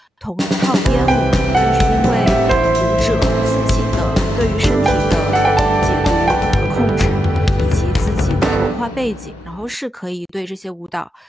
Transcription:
0.39 snare
0.51 snare
0.62 snare
0.74 snare
0.85 picked electric bass C2, string section C3 C4 G4 E5, grand piano E3 G3 C4, kick, closed hi-hat
1.08 grand piano B4 G5, closed hi-hat, floor tom
1.33 picked electric bass C2, kick, snare, clap, closed hi-hat
1.55 grand piano A4 F#5, closed hi-hat
1.80 kick, closed hi-hat
2.03 picked electric bass B1, grand piano E3 G3 C4, closed hi-hat, floor tom
2.26 picked electric bass A1, grand piano G4 E5, kick, snare, clap, closed hi-hat
2.49 picked electric bass A1, string section A3 A4 C5, grand piano E4 C5, kick, closed hi-hat, floor tom
2.64 closed hi-hat
2.75 closed hi-hat
2.98 closed hi-hat, floor tom
3.21 picked electric bass A1, grand piano E3 A3 C4, kick, snare, clap, closed hi-hat
3.46 closed hi-hat
3.69 kick, closed hi-hat
3.93 picked electric bass A1, closed hi-hat, floor tom
4.16 picked electric bass G1, kick, snare, clap, closed hi-hat
4.41 picked electric bass F#1, closed hi-hat, floor tom
4.63 picked electric bass G1, grand piano G3 A3 D4, string section G3 G4 D5, kick, closed hi-hat
4.86 grand piano B4 G5, closed hi-hat, floor tom
5.00 closed hi-hat
5.11 picked electric bass G1, kick, snare, clap, closed hi-hat
5.33 grand piano A4 F#5, closed hi-hat
5.45 grand piano B4 G5
5.57 grand piano G3 A3 D4 D5 A5, kick, closed hi-hat
5.82 picked electric bass F#1, closed hi-hat, floor tom
6.04 picked electric bass E1, grand piano D5 A5, kick, snare, clap, closed hi-hat
6.28 picked electric bass F#1, grand piano B4 G5, closed hi-hat, floor tom
6.42 closed hi-hat, floor tom
6.53 picked electric bass G1, string section B4, kick, high tom
6.66 high tom
6.76 grand piano G3 A3 B3
6.89 high tom
7.01 picked electric bass G1, kick, clap, mid tom
7.24 mid tom
7.36 mid tom
7.48 kick
7.60 mid tom
7.71 picked electric bass F#1, mid tom
7.95 picked electric bass E1, kick, clap, floor tom
8.07 floor tom
8.19 picked electric bass F#1, floor tom
8.31 floor tom
8.42 picked electric bass G1, grand piano G2 B3 D4 G4 A4, string section G3 G4 A4 B4, snare, clap, floor tom, crash

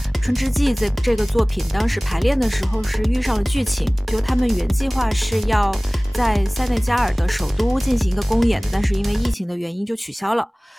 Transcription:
0.04 analog synth bass G1, closed hi-hat
0.15 kick, snare, closed hi-hat
0.25 analog synth bass G2, cross-stick, closed hi-hat
0.35 analog synth bass G1, open hi-hat
0.46 analog synth bass G1, closed hi-hat
0.56 kick, closed hi-hat
0.66 analog synth bass G1, cross-stick, closed hi-hat
0.77 analog synth bass G1, open hi-hat
0.87 analog synth bass G1, closed hi-hat
0.97 kick, cross-stick, snare, closed hi-hat
1.08 analog synth bass G1, closed hi-hat
1.18 analog synth bass G1, open hi-hat
1.29 analog synth bass G1, closed hi-hat
1.39 kick, cross-stick, closed hi-hat
1.49 analog synth bass G1, closed hi-hat
1.60 analog synth bass G1, open hi-hat
1.70 analog synth bass G1, closed hi-hat
1.80 kick, cross-stick, snare, closed hi-hat
1.91 analog synth bass G2, closed hi-hat
2.01 analog synth bass G1, open hi-hat
2.11 analog synth bass G1, cross-stick, closed hi-hat
2.22 kick, closed hi-hat
2.32 analog synth bass G1, closed hi-hat
2.42 analog synth bass G1, open hi-hat
2.53 analog synth bass G1, cross-stick, open hi-hat
2.63 kick, snare, closed hi-hat
2.73 analog synth bass G1, closed hi-hat
2.84 analog synth bass G1, open hi-hat
2.94 analog synth bass G1, cross-stick, closed hi-hat
3.04 kick, closed hi-hat
3.15 analog synth bass G1, closed hi-hat
3.25 analog synth bass G1, cross-stick, open hi-hat
3.35 analog synth bass G1, closed hi-hat
3.46 kick, snare, closed hi-hat
3.56 analog synth bass G2, closed hi-hat
3.66 analog synth bass G1, cross-stick, open hi-hat
3.77 analog synth bass G1, closed hi-hat
3.87 kick, closed hi-hat
3.97 analog synth bass G1, closed hi-hat
4.08 analog synth bass G1, cross-stick, open hi-hat
4.18 analog synth bass G1, closed hi-hat
4.29 kick, snare, closed hi-hat
4.39 analog synth bass G1, cross-stick, closed hi-hat
4.49 analog synth bass G1, open hi-hat
4.60 analog synth bass G1, closed hi-hat
4.70 kick, closed hi-hat
4.80 analog synth bass G1, cross-stick, closed hi-hat
4.91 analog synth bass G1, open hi-hat
5.01 analog synth bass G1, closed hi-hat
5.11 kick, snare, closed hi-hat
5.22 analog synth bass G1, cross-stick, closed hi-hat
5.32 analog synth bass G2, open hi-hat
5.42 analog synth bass G1, closed hi-hat
5.53 kick, closed hi-hat
5.63 analog synth bass G1, closed hi-hat
5.73 analog synth bass G1, cross-stick, open hi-hat, ride
5.84 analog synth bass G1, open hi-hat
5.94 kick, snare, closed hi-hat
6.04 analog synth bass G1, closed hi-hat
6.15 analog synth bass G1, cross-stick, open hi-hat, ride
6.25 analog synth bass G1, closed hi-hat
6.35 kick, closed hi-hat
6.46 analog synth bass G1, cross-stick, closed hi-hat
6.56 analog synth bass G1, open hi-hat, ride
6.66 analog synth bass G1, closed hi-hat
6.77 kick, snare, closed hi-hat
6.87 analog synth bass G2, cross-stick, closed hi-hat
6.97 analog synth bass G1, open hi-hat, ride
7.08 analog synth bass G1, closed hi-hat
7.18 kick, closed hi-hat
7.29 analog synth bass G1, cross-stick, closed hi-hat
7.39 analog synth bass G1, open hi-hat, ride
7.49 analog synth bass G1, closed hi-hat
7.60 kick, cross-stick, snare, closed hi-hat
7.70 analog synth bass G1, closed hi-hat
7.80 analog synth bass G1, open hi-hat, ride
7.91 analog synth bass G1, closed hi-hat
8.01 kick, cross-stick, closed hi-hat
8.11 analog synth bass G1, closed hi-hat
8.22 analog synth bass G1, open hi-hat, ride
8.32 analog synth bass G1, closed hi-hat
8.42 kick, cross-stick, snare, closed hi-hat
8.53 analog synth bass G2, closed hi-hat
8.63 analog synth bass G1, open hi-hat, ride
8.73 analog synth bass G1, cross-stick, closed hi-hat
8.84 kick, closed hi-hat
8.94 analog synth bass G1, closed hi-hat
9.04 analog synth bass G1, open hi-hat, ride
9.15 analog synth bass G1, cross-stick, open hi-hat
9.25 kick, snare, closed hi-hat

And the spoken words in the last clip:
《春之祭》这这个作品当时排练的时候是遇上了剧情，就他们原计划是要在塞内加尔的首都进行一个公演的，但是因为疫情的原因就取消了。